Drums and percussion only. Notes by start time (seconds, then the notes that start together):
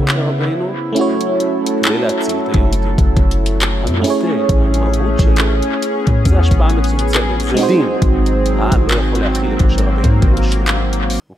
0.08 clap
0.96 closed hi-hat
1.21 closed hi-hat
1.40 closed hi-hat
1.66 closed hi-hat
1.83 clap, closed hi-hat
2.09 closed hi-hat
2.29 closed hi-hat
2.54 kick, closed hi-hat
2.73 closed hi-hat
2.98 kick, closed hi-hat
3.17 kick, closed hi-hat
3.31 closed hi-hat
3.46 closed hi-hat
3.61 clap, closed hi-hat
3.87 closed hi-hat
4.04 open hi-hat
4.49 kick, closed hi-hat
4.74 closed hi-hat
4.94 closed hi-hat
5.19 kick, closed hi-hat
5.36 clap, closed hi-hat
5.62 closed hi-hat
5.82 closed hi-hat
6.07 kick, closed hi-hat
6.25 kick, closed hi-hat
6.51 kick, closed hi-hat
6.70 closed hi-hat
6.84 closed hi-hat
6.99 closed hi-hat
7.14 clap, closed hi-hat
7.40 closed hi-hat
7.57 open hi-hat
8.02 kick, closed hi-hat
8.26 closed hi-hat
8.46 closed hi-hat
8.72 kick, closed hi-hat
8.89 clap, closed hi-hat
9.15 closed hi-hat
9.35 closed hi-hat
9.59 kick, closed hi-hat
9.78 closed hi-hat
10.04 kick, closed hi-hat
10.22 kick, closed hi-hat
10.37 closed hi-hat
10.52 closed hi-hat
10.67 clap, closed hi-hat
10.93 closed hi-hat
11.10 open hi-hat